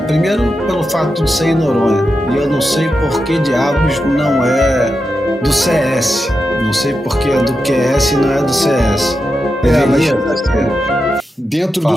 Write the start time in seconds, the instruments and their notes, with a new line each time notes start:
Already playing: tuba D#2
0.00 clarinet D#5
0.06 snare
0.17 euphonium C4 D#4, snare
0.28 snare
0.37 tuba F2, clarinet G#4, cornet G#4, kick
0.49 snare
0.58 euphonium F4, clarinet C5, cornet C5, snare
0.63 euphonium G#3
0.68 clarinet C#5, cornet C#5, snare
0.79 tuba C2, clarinet C5, cornet C5, snare
0.89 clarinet C#5, cornet C#5, snare
0.99 euphonium F4, clarinet C5, cornet C5, snare
1.04 euphonium G#3, clarinet C5, cornet C5
1.14 cornet C5
1.19 tuba C2, clarinet G#4, cornet G#4, kick
1.33 snare
1.41 euphonium E4, clarinet G4, cornet G4, snare
1.46 euphonium G3, clarinet F4
1.54 cornet F4, snare
1.62 tuba G2, clarinet G4, cornet G4, snare
1.77 snare
1.84 euphonium E4, snare
1.89 euphonium G3
2.04 tuba F2, cornet G#4, clarinet G#4
2.08 kick
2.19 snare
2.28 euphonium G#3 F4, clarinet C5, cornet C5, snare
2.37 cornet C#5, clarinet C#5, snare
2.47 tuba C#2, cornet C5, clarinet C5, snare
2.58 cornet C#5, clarinet C#5, snare
2.69 euphonium G#3 F4, clarinet C5, cornet C5, snare
2.91 tuba C2, clarinet A#4, cornet A#4, kick
3.10 euphonium E4, cornet G#4, clarinet G#4, snare
3.15 euphonium G3
3.21 cornet A#4, clarinet A#4, snare
3.30 cornet C5
3.34 tuba C2, clarinet C5, snare
3.45 snare
3.54 euphonium E4, snare
3.59 euphonium G3
3.65 snare
3.72 cornet A#4
3.77 tuba F2, clarinet A#4, kick
3.86 clarinet C#5, cornet C#5, snare
3.95 euphonium F4, clarinet C5, cornet C5, snare
4.02 euphonium G#3
4.08 snare
4.17 tuba G2, clarinet F5, cornet F5, snare
4.24 cornet E5
4.29 clarinet E5, snare
4.38 euphonium F4, clarinet F5, cornet F5, snare
4.43 euphonium G#3
4.57 tuba C2, cornet E5, clarinet E5
4.62 kick
4.69 clarinet E5, cornet E5, snare
4.78 euphonium E4, cornet C#5, clarinet C#5
4.83 euphonium G3, snare
4.94 snare
5.00 tuba G2, clarinet C5, cornet C5, snare
5.14 snare
5.26 euphonium G3 E4, snare
5.42 tuba F2, cornet G#4, clarinet G#4, kick
5.56 snare
5.62 cornet C5, clarinet C5
5.67 euphonium G#3 F4, snare
5.73 cornet C#5, clarinet C#5
5.78 cornet C5, snare
5.85 tuba C2, clarinet C5, snare
5.94 cornet C#5, clarinet C#5
5.99 snare
6.08 euphonium G#3 F4, snare
6.14 cornet A#4, clarinet A#4
6.25 tuba F2, cornet C5, clarinet C5, kick
6.39 snare
6.49 euphonium G#3 F4, snare
6.62 snare
6.71 tuba C2, snare
6.83 snare
6.92 euphonium G#3 F4, snare
7.04 snare
7.11 tuba F2, cornet G#4, clarinet G#4, kick
7.33 euphonium G#3 F4, clarinet C5, cornet C5, snare
7.44 cornet C#5, clarinet C#5
7.52 tuba C#2, cornet C5, clarinet C5
7.57 snare
7.65 clarinet C#5, cornet C#5, snare
7.74 euphonium G#3 F4, cornet C5, clarinet C5
7.78 snare
7.92 cornet G#4, clarinet G#4
7.96 tuba C2, kick
8.08 snare
8.16 euphonium G3 E4, cornet G4, clarinet G4, snare
8.27 cornet F4, clarinet F4, snare
8.37 tuba E2, cornet G4, snare
8.42 clarinet G4
8.49 snare
8.58 euphonium G3 E4, snare
8.77 tuba F2, cornet G#4, clarinet G#4, kick
8.90 snare
8.98 euphonium G#3 F4, cornet C5, snare
9.04 clarinet C5
9.10 cornet C#5, clarinet C#5, snare
9.20 tuba C#2, cornet C5, clarinet C5, snare
9.31 cornet C#5, clarinet C#5, snare
9.41 euphonium G#3 F4, cornet C5, clarinet C5, snare
9.63 tuba C2, clarinet A#4, cornet A#4, kick
9.74 snare
9.82 euphonium G3 E4, cornet G#4, clarinet G#4, snare
9.93 clarinet A#4, cornet A#4
10.04 tuba G2, clarinet C5, cornet C5, snare
10.23 euphonium G3 E4, snare
10.36 snare
10.43 tuba F2, clarinet A#4, cornet A#4, kick
10.55 clarinet C#5, cornet C#5, snare
10.64 euphonium G#3 F4, clarinet C5
10.68 cornet C5, snare
10.79 snare
10.86 tuba C#2, clarinet F5, cornet F5, snare
11.00 cornet E5, clarinet E5, snare
11.05 euphonium G#3 F4
11.09 clarinet F5, cornet F5, snare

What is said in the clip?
Primeiro, pelo fato de ser em Noronha. E eu não sei por que diabos não é do CS. Não sei por que é do QS e não é do CS. É, mas dentro, Fala.